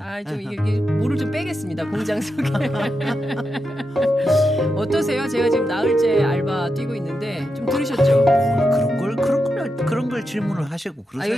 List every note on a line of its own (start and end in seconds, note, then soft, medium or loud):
0.57 2.47 G#2 medium
0.88 2.47 D#3 soft
1.18 2.48 C4 soft
1.81 4.51 D#4 soft
2.42 4.33 C#3 medium
2.73 4.33 G#3 soft
3.03 5.61 C#4 soft
3.65 6.17 F4 soft
3.96 4.29 C#5 medium
4.27 6.21 G#2 medium
4.27 4.60 D#5 medium
4.58 6.21 D#3 soft
4.58 4.88 C5 medium
4.90 6.21 G#3 soft
4.90 5.34 G#4 medium
5.24 5.86 D#4 soft
5.37 5.52 A#4 medium
5.53 6.23 C4 medium
5.53 5.85 C5 medium
5.83 8.56 D#4 soft
5.83 6.13 A#4 medium
6.13 7.98 C#3 medium
6.13 7.33 G#4 medium
6.48 8.03 G#3 soft
6.78 7.39 C#4 soft
7.09 7.69 F4 soft
7.39 8.60 C#4 medium
7.67 9.20 F4 medium
7.67 7.99 C5 medium
7.98 9.85 C#3 medium
7.98 8.29 C#5 medium
8.27 10.67 A#3 medium
8.27 8.59 F5 loud
8.58 10.16 C#4 soft
8.58 9.20 D#5 medium
8.89 9.50 A#4 soft
9.18 10.67 F4 medium
9.18 9.75 C#5 medium
9.51 10.67 A#4 soft
9.79 10.40 D#3 medium
9.79 10.67 C5 medium
10.10 10.67 C4 soft
10.41 10.67 D#3 medium